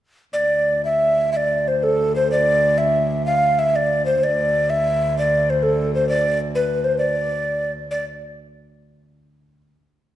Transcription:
0, 0, Header, 1, 3, 480
1, 0, Start_track
1, 0, Tempo, 325380
1, 528, Time_signature, 6, 3, 24, 8
1, 4844, Tempo, 314795
1, 8684, Tempo, 302267
1, 12044, Tempo, 290980
1, 15728, End_track
2, 0, Start_track
2, 0, Title_t, "Recorder"
2, 0, Program_c, 0, 74
2, 491, Note_on_c, 0, 74, 86
2, 1234, Note_off_c, 0, 74, 0
2, 1252, Note_on_c, 0, 76, 85
2, 1925, Note_off_c, 0, 76, 0
2, 1956, Note_on_c, 0, 76, 75
2, 2016, Note_on_c, 0, 74, 81
2, 2030, Note_off_c, 0, 76, 0
2, 2476, Note_on_c, 0, 72, 75
2, 2498, Note_off_c, 0, 74, 0
2, 2705, Note_on_c, 0, 69, 82
2, 2727, Note_off_c, 0, 72, 0
2, 3171, Note_off_c, 0, 69, 0
2, 3180, Note_on_c, 0, 72, 78
2, 3401, Note_off_c, 0, 72, 0
2, 3415, Note_on_c, 0, 74, 95
2, 4101, Note_on_c, 0, 76, 83
2, 4123, Note_off_c, 0, 74, 0
2, 4798, Note_off_c, 0, 76, 0
2, 4806, Note_on_c, 0, 77, 93
2, 5308, Note_on_c, 0, 76, 82
2, 5331, Note_off_c, 0, 77, 0
2, 5566, Note_on_c, 0, 74, 83
2, 5589, Note_off_c, 0, 76, 0
2, 6015, Note_off_c, 0, 74, 0
2, 6024, Note_on_c, 0, 72, 77
2, 6296, Note_on_c, 0, 74, 88
2, 6319, Note_off_c, 0, 72, 0
2, 7002, Note_on_c, 0, 76, 88
2, 7024, Note_off_c, 0, 74, 0
2, 7728, Note_off_c, 0, 76, 0
2, 7741, Note_on_c, 0, 74, 84
2, 8223, Note_on_c, 0, 72, 77
2, 8246, Note_off_c, 0, 74, 0
2, 8421, Note_on_c, 0, 69, 71
2, 8444, Note_off_c, 0, 72, 0
2, 8906, Note_off_c, 0, 69, 0
2, 8916, Note_on_c, 0, 72, 70
2, 9130, Note_off_c, 0, 72, 0
2, 9140, Note_on_c, 0, 74, 89
2, 9607, Note_off_c, 0, 74, 0
2, 9875, Note_on_c, 0, 71, 78
2, 10337, Note_on_c, 0, 72, 72
2, 10361, Note_off_c, 0, 71, 0
2, 10550, Note_off_c, 0, 72, 0
2, 10560, Note_on_c, 0, 74, 81
2, 11714, Note_off_c, 0, 74, 0
2, 12032, Note_on_c, 0, 74, 76
2, 12263, Note_off_c, 0, 74, 0
2, 15728, End_track
3, 0, Start_track
3, 0, Title_t, "Viola da gamba"
3, 0, Program_c, 1, 42
3, 540, Note_on_c, 1, 38, 63
3, 6310, Note_off_c, 1, 38, 0
3, 6320, Note_on_c, 1, 38, 69
3, 12102, Note_off_c, 1, 38, 0
3, 15728, End_track
0, 0, End_of_file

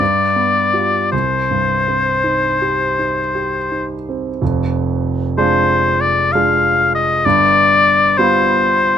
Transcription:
0, 0, Header, 1, 3, 480
1, 0, Start_track
1, 0, Tempo, 1123596
1, 479, Time_signature, 3, 2, 24, 8
1, 960, Tempo, 1083032
1, 1920, Tempo, 960000
1, 2880, Tempo, 924499
1, 4253, End_track
2, 0, Start_track
2, 0, Title_t, "Oboe"
2, 0, Program_c, 0, 68
2, 0, Note_on_c, 0, 74, 70
2, 474, Note_off_c, 0, 74, 0
2, 476, Note_on_c, 0, 72, 67
2, 1673, Note_off_c, 0, 72, 0
2, 2404, Note_on_c, 0, 72, 79
2, 2718, Note_on_c, 0, 74, 73
2, 2726, Note_off_c, 0, 72, 0
2, 2876, Note_on_c, 0, 77, 86
2, 2884, Note_off_c, 0, 74, 0
2, 3195, Note_off_c, 0, 77, 0
2, 3199, Note_on_c, 0, 75, 79
2, 3358, Note_on_c, 0, 74, 96
2, 3365, Note_off_c, 0, 75, 0
2, 3836, Note_on_c, 0, 72, 81
2, 3844, Note_off_c, 0, 74, 0
2, 4253, Note_off_c, 0, 72, 0
2, 4253, End_track
3, 0, Start_track
3, 0, Title_t, "Grand piano"
3, 0, Program_c, 1, 0
3, 0, Control_c, 1, 64, 127
3, 0, Note_on_c, 1, 43, 46
3, 8, Control_c, 1, 64, 0
3, 94, Control_c, 1, 64, 127
3, 154, Note_on_c, 1, 59, 36
3, 312, Note_on_c, 1, 65, 34
3, 315, Note_on_c, 1, 67, 39
3, 412, Note_off_c, 1, 59, 0
3, 461, Note_off_c, 1, 65, 0
3, 462, Note_off_c, 1, 67, 0
3, 464, Note_off_c, 1, 43, 0
3, 481, Note_on_c, 1, 36, 41
3, 488, Control_c, 1, 64, 0
3, 585, Control_c, 1, 64, 127
3, 644, Note_on_c, 1, 43, 36
3, 803, Note_on_c, 1, 60, 36
3, 899, Note_off_c, 1, 43, 0
3, 957, Note_on_c, 1, 63, 39
3, 1059, Note_off_c, 1, 60, 0
3, 1124, Note_on_c, 1, 67, 37
3, 1219, Note_off_c, 1, 63, 0
3, 1289, Note_on_c, 1, 63, 34
3, 1383, Note_off_c, 1, 67, 0
3, 1448, Note_on_c, 1, 67, 35
3, 1546, Note_off_c, 1, 63, 0
3, 1611, Note_on_c, 1, 63, 34
3, 1708, Note_off_c, 1, 67, 0
3, 1776, Note_on_c, 1, 60, 33
3, 1863, Note_off_c, 1, 63, 0
3, 1904, Note_off_c, 1, 36, 0
3, 1922, Note_on_c, 1, 41, 56
3, 1923, Note_off_c, 1, 60, 0
3, 1924, Note_on_c, 1, 29, 55
3, 1928, Control_c, 1, 64, 0
3, 2019, Control_c, 1, 64, 127
3, 2401, Note_on_c, 1, 56, 54
3, 2404, Note_on_c, 1, 62, 56
3, 2408, Note_on_c, 1, 65, 53
3, 2859, Note_off_c, 1, 56, 0
3, 2861, Note_off_c, 1, 62, 0
3, 2863, Note_off_c, 1, 65, 0
3, 2889, Note_on_c, 1, 56, 49
3, 2890, Note_on_c, 1, 62, 51
3, 2892, Note_on_c, 1, 65, 55
3, 3334, Note_off_c, 1, 41, 0
3, 3335, Note_off_c, 1, 29, 0
3, 3338, Note_off_c, 1, 56, 0
3, 3338, Note_off_c, 1, 62, 0
3, 3339, Note_off_c, 1, 65, 0
3, 3360, Note_on_c, 1, 31, 50
3, 3361, Note_on_c, 1, 43, 60
3, 3363, Control_c, 1, 64, 0
3, 3440, Control_c, 1, 64, 127
3, 3841, Note_on_c, 1, 55, 56
3, 3844, Note_on_c, 1, 59, 51
3, 3847, Note_on_c, 1, 65, 60
3, 4253, Note_off_c, 1, 31, 0
3, 4253, Note_off_c, 1, 43, 0
3, 4253, Note_off_c, 1, 55, 0
3, 4253, Note_off_c, 1, 59, 0
3, 4253, Note_off_c, 1, 65, 0
3, 4253, End_track
0, 0, End_of_file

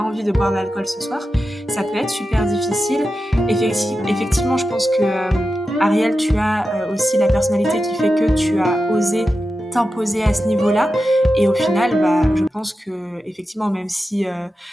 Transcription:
0, 0, Header, 1, 3, 480
1, 0, Start_track
1, 0, Tempo, 660066
1, 252, Time_signature, 12, 3, 24, 8
1, 9072, End_track
2, 0, Start_track
2, 0, Title_t, "Steel-string acoustic guitar"
2, 0, Program_c, 0, 25
2, 0, Note_on_c, 0, 62, 51
2, 0, Note_on_c, 0, 65, 45
2, 0, Note_on_c, 0, 70, 47
2, 225, Note_off_c, 0, 62, 0
2, 225, Note_off_c, 0, 70, 0
2, 247, Note_on_c, 0, 46, 69
2, 254, Note_on_c, 0, 70, 50
2, 683, Note_off_c, 0, 46, 0
2, 729, Note_on_c, 0, 62, 52
2, 973, Note_on_c, 0, 46, 67
2, 1221, Note_off_c, 0, 65, 0
2, 1224, Note_on_c, 0, 68, 96
2, 1406, Note_off_c, 0, 46, 0
2, 1456, Note_off_c, 0, 70, 0
2, 1460, Note_off_c, 0, 68, 0
2, 1476, Note_on_c, 0, 67, 100
2, 1695, Note_on_c, 0, 46, 70
2, 1706, Note_off_c, 0, 67, 0
2, 1728, Note_on_c, 0, 65, 93
2, 1952, Note_off_c, 0, 65, 0
2, 1973, Note_on_c, 0, 68, 96
2, 2128, Note_off_c, 0, 46, 0
2, 2195, Note_off_c, 0, 68, 0
2, 2214, Note_on_c, 0, 67, 95
2, 2414, Note_on_c, 0, 46, 67
2, 2435, Note_off_c, 0, 67, 0
2, 2453, Note_on_c, 0, 65, 102
2, 2644, Note_off_c, 0, 46, 0
2, 2647, Note_on_c, 0, 44, 66
2, 2675, Note_off_c, 0, 65, 0
2, 2688, Note_on_c, 0, 68, 92
2, 2892, Note_off_c, 0, 44, 0
2, 2899, Note_on_c, 0, 43, 75
2, 2912, Note_off_c, 0, 68, 0
2, 2938, Note_on_c, 0, 67, 100
2, 3106, Note_off_c, 0, 62, 0
2, 3128, Note_off_c, 0, 43, 0
2, 3131, Note_on_c, 0, 41, 76
2, 3158, Note_off_c, 0, 67, 0
2, 3178, Note_on_c, 0, 65, 100
2, 3397, Note_off_c, 0, 65, 0
2, 3420, Note_on_c, 0, 72, 93
2, 3566, Note_off_c, 0, 41, 0
2, 3639, Note_off_c, 0, 72, 0
2, 3649, Note_on_c, 0, 67, 91
2, 3852, Note_on_c, 0, 41, 71
2, 3873, Note_off_c, 0, 67, 0
2, 3886, Note_on_c, 0, 65, 88
2, 4112, Note_off_c, 0, 65, 0
2, 4127, Note_on_c, 0, 63, 86
2, 4287, Note_off_c, 0, 41, 0
2, 4572, Note_on_c, 0, 41, 77
2, 4592, Note_off_c, 0, 63, 0
2, 4835, Note_on_c, 0, 75, 101
2, 5006, Note_off_c, 0, 41, 0
2, 5066, Note_off_c, 0, 75, 0
2, 5083, Note_on_c, 0, 72, 98
2, 5290, Note_on_c, 0, 41, 74
2, 5550, Note_off_c, 0, 72, 0
2, 5558, Note_on_c, 0, 65, 95
2, 5725, Note_off_c, 0, 41, 0
2, 5787, Note_off_c, 0, 65, 0
2, 5811, Note_on_c, 0, 63, 94
2, 6015, Note_on_c, 0, 41, 73
2, 6019, Note_on_c, 0, 53, 54
2, 6273, Note_off_c, 0, 63, 0
2, 6289, Note_on_c, 0, 65, 103
2, 6447, Note_off_c, 0, 41, 0
2, 6490, Note_off_c, 0, 53, 0
2, 6499, Note_on_c, 0, 53, 47
2, 6735, Note_on_c, 0, 41, 72
2, 6751, Note_off_c, 0, 65, 0
2, 6975, Note_on_c, 0, 69, 50
2, 7166, Note_off_c, 0, 41, 0
2, 7448, Note_on_c, 0, 41, 72
2, 7457, Note_on_c, 0, 72, 53
2, 7694, Note_off_c, 0, 72, 0
2, 7698, Note_on_c, 0, 75, 92
2, 7881, Note_off_c, 0, 41, 0
2, 7934, Note_off_c, 0, 75, 0
2, 7954, Note_on_c, 0, 72, 101
2, 8164, Note_on_c, 0, 41, 80
2, 8421, Note_off_c, 0, 72, 0
2, 8430, Note_on_c, 0, 65, 98
2, 8598, Note_off_c, 0, 41, 0
2, 8659, Note_off_c, 0, 65, 0
2, 8661, Note_on_c, 0, 63, 99
2, 8860, Note_off_c, 0, 69, 0
2, 8881, Note_on_c, 0, 48, 75
2, 8884, Note_off_c, 0, 53, 0
2, 8887, Note_on_c, 0, 55, 52
2, 9072, Note_off_c, 0, 48, 0
2, 9072, Note_off_c, 0, 55, 0
2, 9072, Note_off_c, 0, 63, 0
2, 9072, End_track
3, 0, Start_track
3, 0, Title_t, "Drums"
3, 253, Note_on_c, 9, 36, 60
3, 326, Note_off_c, 9, 36, 0
3, 976, Note_on_c, 9, 36, 60
3, 1048, Note_off_c, 9, 36, 0
3, 1697, Note_on_c, 9, 36, 69
3, 1769, Note_off_c, 9, 36, 0
3, 2419, Note_on_c, 9, 36, 71
3, 2492, Note_off_c, 9, 36, 0
3, 3141, Note_on_c, 9, 36, 68
3, 3214, Note_off_c, 9, 36, 0
3, 3863, Note_on_c, 9, 36, 65
3, 3935, Note_off_c, 9, 36, 0
3, 4583, Note_on_c, 9, 36, 72
3, 4656, Note_off_c, 9, 36, 0
3, 5305, Note_on_c, 9, 36, 75
3, 5378, Note_off_c, 9, 36, 0
3, 6024, Note_on_c, 9, 36, 66
3, 6097, Note_off_c, 9, 36, 0
3, 6743, Note_on_c, 9, 36, 60
3, 6816, Note_off_c, 9, 36, 0
3, 7461, Note_on_c, 9, 36, 75
3, 7533, Note_off_c, 9, 36, 0
3, 8181, Note_on_c, 9, 36, 71
3, 8254, Note_off_c, 9, 36, 0
3, 8896, Note_on_c, 9, 36, 65
3, 8969, Note_off_c, 9, 36, 0
3, 9072, End_track
0, 0, End_of_file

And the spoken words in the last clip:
envie de boire de l'alcool ce soir ça peut être super difficile. Effectivement je pense que euh, Ariel tu as aussi la personnalité qui fait que tu as osé t'imposer à ce niveau-là. Et au final, bah, je pense que effectivement, même si euh,